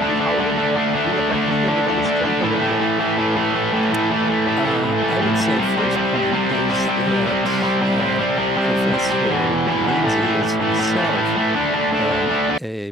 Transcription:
0.02 D3 A3 D4
0.20 D3 A3 D4
0.39 D3 A3 D4
0.57 D3 A3 D4
0.75 D3 A3 D4
0.94 D3 A3 D4
1.12 D3 A3 D4
1.31 D3 A3 D4
1.50 D3 A3 D4
1.68 D3 A3 D4
1.87 D3 A3 D4
2.05 D3 A3 D4
2.24 D3 A3 D4
2.43 A2 E3 A3
2.61 A2 E3 A3
2.81 A2 E3 A3
2.99 A2 E3 A3
3.17 A2 E3 A3
3.37 A2 E3 A3
3.55 A2 E3 A3
3.73 A2 E3 A3
3.92 A2 E3 A3
4.10 A2 E3 A3
4.29 A2 E3 A3
4.46 A2 E3 A3
4.65 A2 E3 A3
4.83 A2 E3 A3
5.02 A2 E3 A3
5.20 A2 E3 A3
5.40 A2 E3 A3
5.58 C3 G3 C4
5.77 C3 G3 C4
5.95 C3 G3 C4
6.13 C3 G3 C4
6.32 C3 G3 C4
6.51 C3 G3 C4
6.70 C3 G3 C4
6.88 C3 G3 C4
7.07 C3 G3 C4
7.26 C3 G3 C4
7.44 C3 G3 C4
7.62 C3 G3 C4
7.81 C3 G3 C4
8.00 C3 G3 C4
8.18 C3 G3 C4
8.37 C3 G3 C4
8.56 C3 G3 C4
8.93 C3 G3 C4
9.12 C3 G3 C4
9.30 E2 B2 E3
9.67 E2 B2 E3
9.87 E2 B2 E3
10.04 A2 E3 A3
10.23 A2 E3 A3
10.42 A2 E3 A3
10.60 A2 E3 A3
10.79 A2 E3 A3
10.97 A2 E3 A3
11.16 A2 E3 A3
11.36 A2 E3 A3
11.55 D3 A3 D4
11.74 D3 A3 D4
11.92 D3 A3 D4
12.11 D3 A3 D4
12.30 D3 A3 D4
12.49 D3 A3 D4

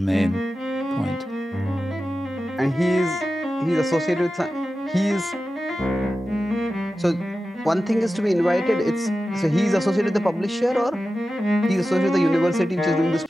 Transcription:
0.10 G#3
0.33 A#3
0.56 C4
0.80 C#4
1.04 C4
1.28 A#3
1.52 G2
1.65 C#4
1.77 C4
1.90 E4
2.02 C#4
2.25 C4
2.37 A#3
2.48 C4
2.61 C#4
2.72 E4
2.98 F4
3.21 D#4
3.43 C#4
3.68 C4
3.92 D#4
4.16 F4
4.40 D#4
4.53 C#4
4.63 C4
4.76 C#4
4.86 D#4
5.10 F4
5.33 C4
5.46 C#4
5.56 D#4
5.69 F4
5.79 C2
6.03 G3
6.27 G#3
6.50 A#3
6.73 G3
6.96 F3
7.20 G3
7.33 G#3
7.44 G3
7.57 B3
7.68 G#3
7.91 G3
8.03 F3
8.14 G3
8.26 G#3
8.37 B3
8.61 C4
8.84 A#3
9.06 G#3
9.30 G3
9.53 A#3
9.76 C4
10.00 A#3
10.12 G#3
10.23 G3
10.34 G#3
10.46 A#3
10.69 C4
10.93 G3
11.05 G#3
11.16 A#3
11.29 C4
11.39 G#3
11.62 A#3
11.85 C4
12.08 C#4
12.32 C4
12.53 A#3
12.77 D#3
12.89 C#4
13.00 C4
13.13 D#4

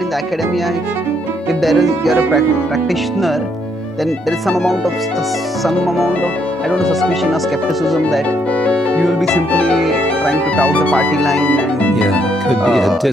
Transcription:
Already playing: C#2 G#3 E4 C#5
0.21 F#4
0.39 F#2 A3 F#4 G#4 B4 C#5
0.63 F#4
0.73 F#4
0.82 G#4 A4
0.95 F#4
1.05 D4
1.24 E4 C#5
1.45 F#4
1.63 D2 B3 D4 F#4 B4
1.87 E4
2.05 D#2 C4 F#4 A4 B4
2.30 D#4
2.47 E2 C#4 D4 E4 G#4
2.72 B3
2.92 A2 B3 C#4 E4 A4
3.38 A2 A3 C#4 E4 A4 D5
3.61 C#5
3.74 C#5
3.84 D5
3.96 C#5
4.07 E5
4.17 F#5
4.27 A2 E4 E5
4.48 C#4 E4 A4 A5
4.60 G#5
4.69 C#4 E4 A4 F#5
4.89 C#4 E4 A4 E5
5.11 C#4 E4 F#4 A4 F#5
5.34 C#4 E4 A4 E5
5.45 D5
5.55 C#2 E4 C#5
5.76 C#4 E4 A4 C#5
5.96 C#4 E4 F#4 A4 D5
6.16 C#4 E4 A4 E5
6.36 C#4 E4 A4 C#5
6.58 C#4 E4 A4 C#5
6.68 D5
6.78 F#2 F#4 C#5
7.00 C#4 F#4 A4 F#5
7.11 E5
7.22 C#4 F#4 A4 D5
7.43 C#4 F#4 A4 C#5
7.62 C#4 F#4 A4 D5
7.82 C#4 F#4 A4 C#5
7.93 B4
8.03 A2 F#4 A4
8.24 C#4 F#4 A4
8.46 C#4 F#4 A4 B4
8.65 C#4 F#4 A4 C#5
8.86 C#4 F#4 A4
9.08 C#4 F#4 A4
9.27 E2 G4 E5
9.49 C#4 G4 A4 A5
9.60 G5
9.70 C#4 G4 A4 F#5
9.90 C#4 G4 A4 E5
10.10 C#4 G4 A4 G5
10.32 C#4 G4 A4 A5
10.43 B5
10.52 F#2 F#4 A5
10.74 D4 F#4 A4 D6
10.86 C#6
10.94 D4 F#4 A4 B5
11.16 D4 F#4 A4 A5
11.37 D4 F#4 A4 B5
11.59 D4 F#4 A4 E5
11.69 F#5
11.79 G2 B4 E5
12.01 B3 E4 B4 B5
12.12 A5
12.22 B3 E4 B4 G5
12.44 B3 E4 B4 F#5
12.66 B3 E4 B4 E5
12.89 B3 E4 B4 D5

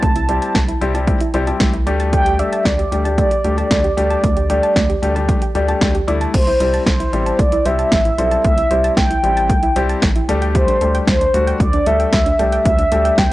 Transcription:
Already playing: A5
0.02 C2 A3, kick, closed hi-hat
0.16 E4, closed hi-hat
0.29 G3 C4 E4 G4 C5, closed hi-hat
0.42 A5, closed hi-hat
0.55 C2 A3, kick, snare, closed hi-hat
0.68 E4, closed hi-hat
0.81 C2 G3 C4 E4 G4, closed hi-hat
0.94 G3 C4 E4 G4 A5, closed hi-hat
1.07 A3, kick, closed hi-hat
1.21 E4, closed hi-hat
1.34 C2 G3 C4 E4 G4 C5, closed hi-hat
1.47 G3 C4 E4 G4 A5, closed hi-hat
1.60 C2 A3, kick, snare, closed hi-hat
1.74 E4, closed hi-hat
1.87 D2 G3 A3 D4 G4 D5, closed hi-hat
2.00 A5, closed hi-hat
2.13 A3 G5, kick, closed hi-hat
2.26 G4, closed hi-hat
2.39 G3 A3 D4 G4 D5 E5, closed hi-hat
2.52 A5, closed hi-hat
2.65 D2 A3 D5, kick, snare, closed hi-hat
2.79 G4, closed hi-hat
2.92 D2 G3 A3 D4 G4, closed hi-hat
3.05 G3 A3 D4 G4 A5, closed hi-hat
3.18 A3 D5, kick, closed hi-hat
3.31 G4, closed hi-hat
3.44 D2 G3 A3 D4 G4 D5, closed hi-hat
3.58 G3 A3 D4 G4 A5, closed hi-hat
3.71 D2 A3, kick, snare, closed hi-hat
3.84 G4, closed hi-hat
3.97 D2 G3 A3 D4 G4 D5, closed hi-hat
4.10 A5, closed hi-hat
4.23 D2 A3, kick, closed hi-hat
4.37 G4, closed hi-hat
4.50 G3 A3 D4 G4 D5, closed hi-hat
4.63 A5, closed hi-hat
4.76 D2 A3, kick, snare, closed hi-hat
4.89 G4, closed hi-hat
5.02 D2 G3 A3 D4 G4, closed hi-hat
5.16 G3 A3 D4 G4 A5, closed hi-hat
5.29 A3, kick, closed hi-hat
5.42 G4, closed hi-hat
5.55 D2 G3 A3 D4 G4 D5, closed hi-hat
5.68 G3 A3 D4 G4 A5, closed hi-hat
5.81 D2 A3, kick, snare, closed hi-hat
5.95 G4, closed hi-hat
6.08 D2 G3 A3 D4 E4 D5, closed hi-hat
6.21 A5, closed hi-hat
6.34 C2 A3 C5, kick, closed hi-hat, crash
6.47 E4, closed hi-hat
6.60 C2 G3 C4 E4 G4 C5, closed hi-hat
6.74 A5, closed hi-hat
6.86 C2 A3 C5, kick, snare, closed hi-hat
7.00 E4, closed hi-hat
7.13 A1 G3 C4 E4 G4, closed hi-hat
7.26 A5, closed hi-hat
7.39 C2 A3 D5, kick, closed hi-hat
7.52 E4, closed hi-hat
7.65 C2 G3 C4 E4 G4 C5 E5, closed hi-hat
7.79 A5, closed hi-hat
7.92 A1 A3, kick, snare, closed hi-hat
8.05 E4, closed hi-hat
8.18 B1 G3 C4 E4 A4 C5, closed hi-hat
8.31 A5, closed hi-hat
8.45 C2 A3 E5, kick, closed hi-hat
8.58 E4, closed hi-hat
8.71 C2 G3 C4 E4 G4 C5, closed hi-hat
8.84 A5, closed hi-hat
8.97 C2 A3 G5, kick, snare, closed hi-hat
9.10 E4, closed hi-hat
9.23 A1 G3 C4 E4 G4, closed hi-hat
9.37 A5, closed hi-hat
9.50 C2 A3, kick, closed hi-hat
9.63 E4, closed hi-hat
9.76 C2 G3 C4 E4 G4 C5, closed hi-hat
9.89 A5, closed hi-hat
10.02 A1 A3, kick, snare, closed hi-hat
10.16 E4, closed hi-hat
10.29 D2 G3 A3 D4 G4 A4, closed hi-hat
10.42 G5, closed hi-hat
10.55 G3 C5, kick, closed hi-hat
10.68 D4, closed hi-hat
10.81 D2 G3 A3 D4 G4 A4, closed hi-hat
10.95 G5, closed hi-hat
11.07 D2 G3 C5, kick, snare, closed hi-hat
11.21 D4, closed hi-hat
11.34 D2 G3 A3 D4 F#4, closed hi-hat
11.47 G5, closed hi-hat
11.60 D2 G3 D5, kick, closed hi-hat
11.73 D4, closed hi-hat
11.86 D2 G3 A3 D4 A4 E5, closed hi-hat
12.00 G5, closed hi-hat
12.13 D2 G3, kick, snare, closed hi-hat
12.26 D4, closed hi-hat
12.39 C2 G3 A3 D4 G4 A4, closed hi-hat
12.52 G5, closed hi-hat
12.66 D2 G3 E5, kick, closed hi-hat
12.79 D4, closed hi-hat
12.92 D2 G3 A3 D4 G4 A4, closed hi-hat
13.05 G5, closed hi-hat
13.18 D2 G3 G5, kick, snare, closed hi-hat

